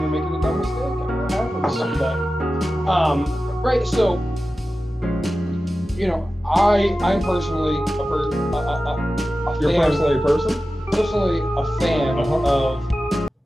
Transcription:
0.00 0.60 D#2 medium
0.00 0.34 D#3 soft
0.00 0.34 A#3 soft
0.00 0.35 C#4 soft
0.00 0.35 F#4 medium
0.00 0.45 F#4 medium
0.42 0.62 D#3 medium
0.42 0.62 A#3 medium
0.42 0.63 C#4 medium
0.42 0.63 F#4 medium
0.42 0.65 G#4 medium
0.42 kick soft
0.42 open hi-hat soft
0.64 1.48 A#1 medium
0.64 1.10 F#4 medium
0.64 kick soft
0.64 open hi-hat soft
1.08 1.28 D#3 soft
1.08 1.28 A#3 medium
1.08 1.28 C#4 medium
1.08 1.28 F#4 medium
1.08 1.29 A#4 medium
1.29 1.76 F#4 medium
1.29 snare medium
1.29 closed hi-hat medium
1.51 1.72 F#2 medium
1.73 1.94 A#2 medium
1.73 2.43 A#4 loud
1.73 open hi-hat soft
1.94 3.23 D#2 medium
1.94 kick soft
1.94 open hi-hat soft
2.40 2.59 D#3 medium
2.40 2.59 A#3 medium
2.40 2.59 C#4 medium
2.40 2.60 F#4 medium
2.40 2.63 G#4 medium
2.61 3.90 F#4 medium
2.61 snare medium
2.61 closed hi-hat soft
3.05 open hi-hat soft
3.26 4.54 A#1 medium
3.26 kick soft
3.26 open hi-hat soft
3.92 4.33 D#3 medium
3.92 4.33 A#3 medium
3.92 4.33 C#4 medium
3.92 4.33 F#4 medium
3.92 snare medium
3.92 closed hi-hat soft
4.36 open hi-hat soft
4.58 5.20 A#1 medium
4.58 kick soft
4.58 open hi-hat soft
5.02 5.85 F3 medium
5.02 5.86 G#3 medium
5.02 5.86 C#4 medium
5.23 5.85 F2 medium
5.23 snare medium
5.23 closed hi-hat soft
5.67 open hi-hat soft
5.89 7.17 F1 medium
5.89 kick soft
5.89 open hi-hat soft
6.56 7.19 F4 medium
6.56 snare medium
6.56 closed hi-hat soft
7.00 7.19 F3 medium
7.00 7.20 A#3 medium
7.00 7.20 C#4 medium
7.00 open hi-hat soft
7.21 8.05 F#1 medium
7.21 8.58 G#4 medium
7.21 kick soft
7.21 open hi-hat soft
7.87 snare medium
7.87 closed hi-hat soft
8.09 8.29 A#1 medium
8.30 8.51 C#2 medium
8.30 8.51 F3 medium
8.30 8.51 A#3 medium
8.30 8.51 C#4 medium
8.30 open hi-hat soft
8.52 9.80 A#1 medium
8.52 kick soft
8.52 open hi-hat soft
8.57 9.60 A#4 medium
8.97 9.16 F3 soft
8.97 9.17 A#3 medium
8.97 9.17 C#4 medium
9.18 snare medium
9.18 closed hi-hat medium
9.62 open hi-hat soft
9.83 11.11 F1 medium
9.83 10.47 A4 medium
9.83 kick soft
9.83 open hi-hat soft
10.27 snare soft
10.49 snare medium
10.49 closed hi-hat soft
10.87 10.95 G4 medium
10.92 snare medium
10.92 ride medium
10.97 11.63 G#4 medium
11.14 11.98 A1 medium
11.62 11.78 A4 medium
11.78 12.21 D#3 medium
11.78 12.21 A3 medium
11.78 12.21 C4 medium
11.78 11.82 E4 soft
11.78 12.49 F4 medium
11.78 snare medium
11.78 closed hi-hat medium
12.03 12.23 C2 medium
12.24 12.45 A1 medium
12.24 open hi-hat soft
12.46 13.08 A#1 medium
12.46 12.68 G#4 medium
12.46 kick soft
12.46 snare soft
12.46 open hi-hat soft
12.90 13.28 G#4 medium
12.90 kick medium
13.11 13.28 G#1 medium
13.11 13.28 F3 medium
13.11 13.28 G#3 medium
13.11 13.28 C#4 medium
13.11 snare medium
13.11 closed hi-hat soft

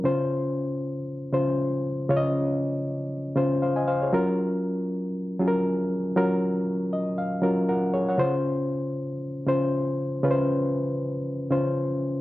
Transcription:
0.04 0.97 C#3 medium
0.04 0.98 C#4 medium
0.04 0.98 F4 medium
0.04 0.98 C5 loud
1.32 2.02 C#3 medium
1.32 2.02 C#4 medium
1.32 2.03 F4 medium
1.32 2.03 C5 medium
2.09 3.02 C#3 medium
2.09 3.02 C#4 medium
2.09 3.02 F4 medium
2.09 2.17 C#5 medium
2.17 3.06 D#5 loud
3.36 4.06 C#3 medium
3.36 4.06 C#4 medium
3.36 4.06 F4 medium
3.36 3.62 C5 medium
3.62 3.76 C5 medium
3.62 3.76 F5 medium
3.76 3.87 D#5 medium
3.76 3.87 G#5 medium
3.88 4.01 C5 medium
3.88 4.01 F5 medium
4.02 4.26 G#4 medium
4.02 4.26 C#5 medium
4.13 5.06 F#3 loud
4.13 5.06 C#4 medium
4.13 5.06 F4 medium
4.13 5.06 A#4 loud
5.40 6.09 F#3 medium
5.40 6.10 C#4 medium
5.40 6.10 F4 medium
5.40 5.48 G#4 medium
5.48 6.13 A#4 loud
6.16 7.09 F#3 loud
6.16 7.09 C#4 medium
6.16 7.10 F4 medium
6.16 7.10 A#4 loud
6.93 7.17 D#5 medium
7.18 7.65 F5 medium
7.42 8.12 F#3 medium
7.42 8.13 C#4 medium
7.42 7.68 F4 medium
7.42 7.67 A#4 medium
7.69 7.93 F4 soft
7.69 7.93 A#4 medium
7.69 8.07 F#5 medium
7.94 8.08 G#4 medium
7.94 8.08 C#5 medium
8.09 8.33 C#5 medium
8.09 8.33 F#5 medium
8.18 9.12 C#3 medium
8.18 9.12 C#4 medium
8.18 9.12 F4 medium
8.18 9.12 C5 loud
9.47 10.16 C#3 medium
9.47 10.17 C#4 medium
9.47 10.17 F4 medium
9.47 10.17 C5 loud
10.23 11.16 C#3 medium
10.23 11.16 C#4 medium
10.23 11.16 F4 medium
10.23 10.31 B4 medium
10.31 11.20 C5 loud
11.51 12.20 C#3 medium
11.51 12.20 C#4 medium
11.51 12.21 F4 medium
11.51 12.21 C5 medium

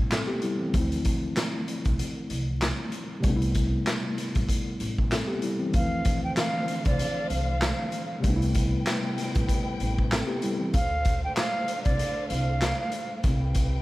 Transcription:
0.00 0.20 A1 medium
0.00 0.36 C3 medium
0.00 0.44 G3 medium
0.00 0.74 A3 medium
0.00 0.28 B3 medium
0.00 0.14 E4 medium
0.12 0.29 C4 medium
0.12 0.29 A4 medium
0.12 snare loud
0.12 clap loud
0.12 closed hi-hat medium
0.27 0.41 B3 medium
0.27 0.41 G4 medium
0.42 0.61 G3 medium
0.42 0.60 E4 medium
0.42 closed hi-hat medium
0.59 0.90 E3 medium
0.59 0.76 C4 medium
0.69 3.18 D3 medium
0.69 3.19 F3 medium
0.74 1.24 D2 loud
0.74 3.20 A3 medium
0.74 3.21 C4 medium
0.74 kick loud
0.74 closed hi-hat medium
0.79 3.23 E4 medium
0.92 closed hi-hat medium
1.05 kick medium
1.05 closed hi-hat medium
1.36 snare loud
1.36 clap medium
1.36 closed hi-hat medium
1.68 closed hi-hat medium
1.85 1.96 C2 medium
1.85 kick loud
1.85 closed hi-hat medium
1.99 closed hi-hat medium
2.30 2.70 C2 medium
2.30 closed hi-hat medium
2.62 snare loud
2.62 clap loud
2.62 closed hi-hat medium
2.92 closed hi-hat medium
3.20 5.37 C3 medium
3.20 5.07 G3 medium
3.20 closed hi-hat medium
3.24 3.74 C2 loud
3.24 5.08 A3 medium
3.24 5.09 B3 medium
3.24 kick loud
3.30 3.34 D4 medium
3.36 5.14 E4 medium
3.42 closed hi-hat medium
3.55 kick medium
3.55 closed hi-hat medium
3.86 snare loud
3.86 clap medium
3.86 closed hi-hat medium
4.18 snare soft
4.18 closed hi-hat medium
4.35 4.46 A1 medium
4.35 kick loud
4.35 closed hi-hat medium
4.49 kick loud
4.49 closed hi-hat medium
4.80 5.20 A1 medium
4.80 closed hi-hat medium
4.98 kick medium
5.12 5.29 C4 medium
5.12 5.29 A4 medium
5.12 snare loud
5.12 clap loud
5.12 closed hi-hat medium
5.27 5.41 B3 medium
5.27 5.41 G4 medium
5.42 5.61 G3 medium
5.42 5.60 E4 medium
5.42 closed hi-hat medium
5.59 5.79 E3 medium
5.59 5.76 C4 medium
5.70 8.18 D3 medium
5.70 8.21 D3 medium
5.70 8.19 F3 medium
5.70 8.21 A3 medium
5.70 8.21 C5 medium
5.70 8.21 F5 loud
5.70 closed hi-hat medium
5.74 6.24 D2 loud
5.74 8.20 A3 medium
5.74 8.22 C4 medium
5.74 6.21 F5 medium
5.74 kick loud
5.80 8.23 E3 medium
6.05 kick loud
6.05 closed hi-hat medium
6.24 6.35 G5 medium
6.36 6.83 F5 medium
6.36 snare loud
6.36 clap medium
6.36 closed hi-hat medium
6.68 closed hi-hat medium
6.85 6.97 C2 medium
6.85 7.28 D5 medium
6.85 kick loud
6.85 closed hi-hat medium
6.99 closed hi-hat medium
7.30 7.70 C2 medium
7.30 8.20 F5 medium
7.30 closed hi-hat medium
7.62 snare loud
7.62 clap loud
7.62 closed hi-hat medium
7.92 closed hi-hat medium
8.20 10.37 C3 medium
8.20 10.71 C3 medium
8.20 10.07 G3 medium
8.20 13.81 A3 medium
8.20 10.71 B4 medium
8.20 10.71 G5 medium
8.20 closed hi-hat medium
8.24 8.74 C2 loud
8.24 10.08 A3 medium
8.24 10.09 B3 medium
8.24 kick loud
8.30 8.34 D4 medium
8.36 10.14 E4 loud
8.42 closed hi-hat medium
8.54 kick loud
8.54 closed hi-hat medium
8.86 snare loud
8.86 clap medium
8.86 closed hi-hat medium
9.18 snare soft
9.18 closed hi-hat medium
9.35 9.46 A1 loud
9.35 kick loud
9.35 closed hi-hat medium
9.49 kick loud
9.49 closed hi-hat medium
9.80 10.20 A1 loud
9.80 closed hi-hat medium
9.98 kick medium
10.12 10.29 C4 medium
10.12 10.29 A4 medium
10.12 snare loud
10.12 clap loud
10.12 closed hi-hat medium
10.27 10.41 B3 medium
10.27 10.41 G4 medium
10.42 10.60 G3 medium
10.42 10.60 E4 medium
10.42 closed hi-hat medium
10.59 10.73 E3 medium
10.59 10.72 C4 medium
10.74 11.25 D2 loud
10.74 13.22 D3 medium
10.74 13.22 C5 medium
10.74 13.22 F5 medium
10.74 11.21 F5 loud
10.74 kick loud
10.74 closed hi-hat medium
11.05 kick loud
11.05 closed hi-hat medium
11.24 11.36 G5 medium
11.36 11.83 F5 medium
11.36 snare loud
11.36 clap loud
11.36 closed hi-hat medium
11.68 closed hi-hat medium
11.84 11.97 C2 medium
11.84 12.26 D5 medium
11.84 kick loud
11.84 closed hi-hat medium
11.99 closed hi-hat medium
12.29 12.70 C2 medium
12.29 13.20 F5 medium
12.29 closed hi-hat medium
12.62 snare loud
12.62 clap loud
12.62 closed hi-hat medium
12.92 closed hi-hat medium
13.22 13.74 C2 loud
13.22 13.81 C3 medium
13.22 13.81 B4 medium
13.22 13.81 G5 medium
13.22 kick loud
13.22 closed hi-hat medium
13.54 kick loud
13.54 closed hi-hat medium

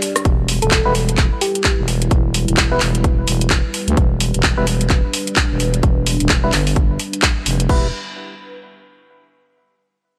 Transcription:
0.00 0.21 G3 medium
0.00 0.21 D4 medium
0.00 0.24 D5 medium
0.00 open hi-hat loud
0.00 shaker medium
0.16 cross-stick medium
0.16 closed hi-hat medium
0.16 shaker soft
0.25 0.60 E1 loud
0.25 7.65 G3 medium
0.25 3.94 E4 medium
0.25 7.65 B4 medium
0.25 kick loud
0.25 closed hi-hat medium
0.48 open hi-hat loud
0.62 0.83 E1 medium
0.62 0.68 A4 medium
0.62 closed hi-hat medium
0.71 0.81 A4 medium
0.71 kick loud
0.71 clap loud
0.71 closed hi-hat medium
0.85 1.30 E1 loud
0.85 0.94 G3 medium
0.85 0.94 B3 medium
0.85 0.94 E4 medium
0.85 0.94 B4 medium
0.95 open hi-hat loud
1.09 closed hi-hat medium
1.18 kick loud
1.18 clap medium
1.18 closed hi-hat medium
1.41 1.88 G4 loud
1.41 open hi-hat loud
1.55 closed hi-hat medium
1.64 kick loud
1.64 clap loud
1.64 closed hi-hat medium
1.78 2.10 E1 loud
1.88 open hi-hat loud
2.02 closed hi-hat medium
2.11 2.46 E1 loud
2.11 kick loud
2.11 closed hi-hat medium
2.34 open hi-hat loud
2.48 2.79 E1 medium
2.48 closed hi-hat medium
2.57 kick loud
2.57 clap loud
2.57 closed hi-hat medium
2.72 2.80 G3 medium
2.72 2.80 B3 medium
2.72 2.80 E4 medium
2.72 2.80 B4 loud
2.80 3.26 E1 medium
2.80 clap medium
2.80 open hi-hat loud
2.95 closed hi-hat medium
3.04 kick loud
3.04 closed hi-hat medium
3.27 3.62 E1 loud
3.27 open hi-hat loud
3.41 closed hi-hat medium
3.50 kick loud
3.50 clap loud
3.50 closed hi-hat medium
3.74 open hi-hat loud
3.88 3.96 D2 loud
3.88 closed hi-hat medium
3.97 4.32 E1 loud
3.97 7.66 D4 medium
3.97 kick loud
3.97 closed hi-hat soft
4.20 open hi-hat loud
4.34 4.55 E1 medium
4.34 closed hi-hat medium
4.43 kick loud
4.43 clap loud
4.43 closed hi-hat medium
4.57 5.02 E1 loud
4.57 4.66 G3 medium
4.57 4.66 B3 medium
4.57 4.66 E4 medium
4.57 4.66 B4 medium
4.67 open hi-hat loud
4.81 closed hi-hat medium
4.90 kick loud
4.90 clap medium
4.90 closed hi-hat medium
5.13 open hi-hat loud
5.27 closed hi-hat medium
5.36 kick loud
5.36 clap loud
5.36 closed hi-hat medium
5.51 5.82 E1 loud
5.60 open hi-hat loud
5.74 closed hi-hat medium
5.83 6.18 E1 loud
5.83 kick loud
5.83 closed hi-hat soft
6.06 open hi-hat loud
6.20 6.52 E1 loud
6.20 closed hi-hat medium
6.29 kick loud
6.29 clap loud
6.29 closed hi-hat medium
6.44 6.52 G3 medium
6.44 6.52 B3 medium
6.44 6.52 E4 medium
6.44 6.52 B4 loud
6.52 6.98 G1 medium
6.52 clap medium
6.52 open hi-hat loud
6.67 open hi-hat medium
6.76 kick loud
6.76 closed hi-hat medium
7.00 open hi-hat loud
7.13 closed hi-hat medium
7.22 kick loud
7.22 clap loud
7.22 closed hi-hat medium
7.46 7.68 F1 loud
7.46 open hi-hat loud
7.60 closed hi-hat medium
7.69 7.91 E1 loud
7.69 7.88 G3 medium
7.69 7.87 B3 medium
7.69 7.87 E4 medium
7.69 7.87 B4 medium
7.69 kick loud
7.69 crash medium

